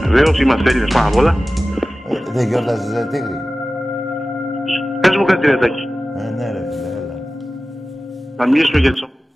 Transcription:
0, 0, Header, 1, 6, 480
1, 0, Start_track
1, 0, Key_signature, -5, "minor"
1, 0, Tempo, 500000
1, 8584, End_track
2, 0, Start_track
2, 0, Title_t, "Synth texture"
2, 0, Program_c, 0, 99
2, 0, Note_on_c, 0, 84, 85
2, 1716, Note_on_c, 0, 77, 78
2, 1724, Note_off_c, 0, 84, 0
2, 6724, Note_off_c, 0, 77, 0
2, 8391, Note_on_c, 0, 84, 88
2, 8584, Note_off_c, 0, 84, 0
2, 8584, End_track
3, 0, Start_track
3, 0, Title_t, "Analog synth pad"
3, 0, Program_c, 1, 89
3, 0, Note_on_c, 1, 56, 81
3, 0, Note_on_c, 1, 63, 74
3, 0, Note_on_c, 1, 73, 87
3, 1676, Note_off_c, 1, 73, 0
3, 1677, Note_off_c, 1, 56, 0
3, 1677, Note_off_c, 1, 63, 0
3, 1715, Note_on_c, 1, 72, 84
3, 1716, Note_on_c, 1, 58, 72
3, 1716, Note_on_c, 1, 61, 65
3, 8355, Note_off_c, 1, 58, 0
3, 8355, Note_off_c, 1, 61, 0
3, 8355, Note_off_c, 1, 72, 0
3, 8393, Note_on_c, 1, 58, 80
3, 8393, Note_on_c, 1, 61, 74
3, 8393, Note_on_c, 1, 72, 88
3, 8584, Note_off_c, 1, 58, 0
3, 8584, Note_off_c, 1, 61, 0
3, 8584, Note_off_c, 1, 72, 0
3, 8584, End_track
4, 0, Start_track
4, 0, Title_t, "Wobble bass"
4, 0, Program_c, 2, 39
4, 671, Note_on_c, 2, 32, 104
4, 1205, Note_on_c, 2, 34, 88
4, 1219, Note_off_c, 2, 32, 0
4, 1505, Note_on_c, 2, 37, 77
4, 1519, Note_off_c, 2, 34, 0
4, 1699, Note_off_c, 2, 37, 0
4, 8393, Note_on_c, 2, 34, 98
4, 8584, Note_off_c, 2, 34, 0
4, 8584, End_track
5, 0, Start_track
5, 0, Title_t, "Sub drop"
5, 0, Program_c, 3, 103
5, 8393, Note_on_c, 3, 60, 76
5, 8584, Note_off_c, 3, 60, 0
5, 8584, End_track
6, 0, Start_track
6, 0, Title_t, "Drums"
6, 46, Note_on_c, 9, 36, 116
6, 142, Note_off_c, 9, 36, 0
6, 161, Note_on_c, 9, 37, 49
6, 253, Note_on_c, 9, 42, 80
6, 254, Note_on_c, 9, 36, 99
6, 257, Note_off_c, 9, 37, 0
6, 349, Note_off_c, 9, 42, 0
6, 350, Note_off_c, 9, 36, 0
6, 370, Note_on_c, 9, 63, 85
6, 466, Note_off_c, 9, 63, 0
6, 578, Note_on_c, 9, 37, 78
6, 579, Note_on_c, 9, 64, 85
6, 581, Note_on_c, 9, 63, 77
6, 671, Note_on_c, 9, 42, 81
6, 674, Note_off_c, 9, 37, 0
6, 675, Note_off_c, 9, 64, 0
6, 677, Note_off_c, 9, 63, 0
6, 767, Note_off_c, 9, 42, 0
6, 879, Note_on_c, 9, 38, 110
6, 879, Note_on_c, 9, 39, 87
6, 975, Note_off_c, 9, 38, 0
6, 975, Note_off_c, 9, 39, 0
6, 1087, Note_on_c, 9, 64, 80
6, 1089, Note_on_c, 9, 42, 80
6, 1183, Note_off_c, 9, 64, 0
6, 1185, Note_off_c, 9, 42, 0
6, 1204, Note_on_c, 9, 36, 98
6, 1300, Note_off_c, 9, 36, 0
6, 1413, Note_on_c, 9, 42, 38
6, 1506, Note_on_c, 9, 46, 90
6, 1508, Note_on_c, 9, 64, 82
6, 1509, Note_off_c, 9, 42, 0
6, 1602, Note_off_c, 9, 46, 0
6, 1604, Note_off_c, 9, 64, 0
6, 8185, Note_on_c, 9, 37, 57
6, 8281, Note_off_c, 9, 37, 0
6, 8300, Note_on_c, 9, 37, 68
6, 8393, Note_on_c, 9, 36, 117
6, 8396, Note_off_c, 9, 37, 0
6, 8489, Note_off_c, 9, 36, 0
6, 8509, Note_on_c, 9, 37, 53
6, 8584, Note_off_c, 9, 37, 0
6, 8584, End_track
0, 0, End_of_file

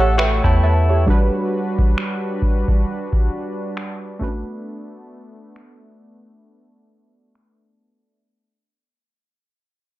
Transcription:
0, 0, Header, 1, 6, 480
1, 0, Start_track
1, 0, Tempo, 895522
1, 578, Time_signature, 4, 2, 24, 8
1, 5355, End_track
2, 0, Start_track
2, 0, Title_t, "Synth keys"
2, 0, Program_c, 0, 88
2, 0, Control_c, 0, 64, 127
2, 0, Note_on_c, 0, 73, 59
2, 0, Note_on_c, 0, 76, 69
2, 0, Note_on_c, 0, 78, 68
2, 0, Note_on_c, 0, 79, 70
2, 1, Note_on_c, 0, 67, 51
2, 91, Note_off_c, 0, 78, 0
2, 93, Note_off_c, 0, 73, 0
2, 95, Note_off_c, 0, 67, 0
2, 98, Note_off_c, 0, 76, 0
2, 98, Note_on_c, 0, 76, 65
2, 99, Note_off_c, 0, 79, 0
2, 99, Note_on_c, 0, 79, 68
2, 102, Note_on_c, 0, 71, 60
2, 228, Note_off_c, 0, 79, 0
2, 230, Note_off_c, 0, 76, 0
2, 232, Note_off_c, 0, 71, 0
2, 238, Note_on_c, 0, 79, 68
2, 238, Note_on_c, 0, 81, 68
2, 241, Note_on_c, 0, 73, 59
2, 331, Note_off_c, 0, 81, 0
2, 333, Note_off_c, 0, 79, 0
2, 335, Note_off_c, 0, 73, 0
2, 340, Note_on_c, 0, 76, 67
2, 340, Note_on_c, 0, 81, 67
2, 343, Note_on_c, 0, 71, 57
2, 471, Note_off_c, 0, 76, 0
2, 473, Note_off_c, 0, 71, 0
2, 479, Note_on_c, 0, 73, 60
2, 482, Note_on_c, 0, 67, 49
2, 562, Note_off_c, 0, 81, 0
2, 569, Note_on_c, 0, 55, 74
2, 576, Note_on_c, 0, 62, 69
2, 584, Note_on_c, 0, 66, 67
2, 586, Control_c, 0, 64, 0
2, 591, Note_on_c, 0, 71, 82
2, 672, Control_c, 0, 64, 127
2, 706, Note_off_c, 0, 73, 0
2, 708, Note_off_c, 0, 67, 0
2, 2232, Note_off_c, 0, 55, 0
2, 2235, Note_off_c, 0, 62, 0
2, 2239, Note_off_c, 0, 66, 0
2, 2243, Note_off_c, 0, 71, 0
2, 2247, Note_on_c, 0, 57, 76
2, 2255, Note_on_c, 0, 61, 55
2, 2262, Note_on_c, 0, 66, 68
2, 2265, Control_c, 0, 64, 0
2, 2269, Note_on_c, 0, 71, 81
2, 2290, Note_on_c, 0, 62, 66
2, 2297, Note_off_c, 0, 61, 0
2, 2361, Control_c, 0, 64, 127
2, 4151, Note_off_c, 0, 57, 0
2, 4158, Note_off_c, 0, 66, 0
2, 4162, Note_off_c, 0, 71, 0
2, 4172, Note_off_c, 0, 62, 0
2, 4425, Control_c, 0, 64, 0
2, 5355, End_track
3, 0, Start_track
3, 0, Title_t, "Clean electric guitar"
3, 0, Program_c, 1, 27
3, 0, Note_on_c, 1, 69, 78
3, 92, Note_off_c, 1, 69, 0
3, 97, Note_on_c, 1, 66, 76
3, 229, Note_off_c, 1, 66, 0
3, 236, Note_on_c, 1, 64, 66
3, 560, Note_off_c, 1, 64, 0
3, 5355, End_track
4, 0, Start_track
4, 0, Title_t, "Analog synth pad"
4, 0, Program_c, 2, 89
4, 0, Note_on_c, 2, 57, 73
4, 0, Note_on_c, 2, 69, 84
4, 0, Note_on_c, 2, 73, 75
4, 556, Note_off_c, 2, 57, 0
4, 556, Note_off_c, 2, 73, 0
4, 569, Note_off_c, 2, 69, 0
4, 578, Note_on_c, 2, 55, 76
4, 578, Note_on_c, 2, 62, 73
4, 578, Note_on_c, 2, 66, 74
4, 579, Note_on_c, 2, 71, 86
4, 2241, Note_off_c, 2, 55, 0
4, 2241, Note_off_c, 2, 66, 0
4, 2241, Note_off_c, 2, 71, 0
4, 2257, Note_on_c, 2, 57, 73
4, 2257, Note_on_c, 2, 59, 62
4, 4396, Note_off_c, 2, 57, 0
4, 4396, Note_off_c, 2, 59, 0
4, 4397, Note_off_c, 2, 62, 0
4, 5355, End_track
5, 0, Start_track
5, 0, Title_t, "808-style bass"
5, 0, Program_c, 3, 38
5, 0, Note_on_c, 3, 33, 98
5, 218, Note_off_c, 3, 33, 0
5, 238, Note_on_c, 3, 40, 96
5, 565, Note_off_c, 3, 40, 0
5, 5355, End_track
6, 0, Start_track
6, 0, Title_t, "Drums"
6, 102, Note_on_c, 9, 26, 111
6, 155, Note_off_c, 9, 26, 0
6, 237, Note_on_c, 9, 36, 84
6, 291, Note_off_c, 9, 36, 0
6, 578, Note_on_c, 9, 36, 103
6, 632, Note_off_c, 9, 36, 0
6, 958, Note_on_c, 9, 36, 89
6, 1011, Note_off_c, 9, 36, 0
6, 1060, Note_on_c, 9, 26, 101
6, 1114, Note_off_c, 9, 26, 0
6, 1298, Note_on_c, 9, 36, 81
6, 1352, Note_off_c, 9, 36, 0
6, 1438, Note_on_c, 9, 36, 94
6, 1491, Note_off_c, 9, 36, 0
6, 1677, Note_on_c, 9, 36, 91
6, 1730, Note_off_c, 9, 36, 0
6, 2021, Note_on_c, 9, 26, 114
6, 2075, Note_off_c, 9, 26, 0
6, 2257, Note_on_c, 9, 36, 80
6, 2311, Note_off_c, 9, 36, 0
6, 2981, Note_on_c, 9, 26, 100
6, 3034, Note_off_c, 9, 26, 0
6, 3942, Note_on_c, 9, 26, 108
6, 3995, Note_off_c, 9, 26, 0
6, 5355, End_track
0, 0, End_of_file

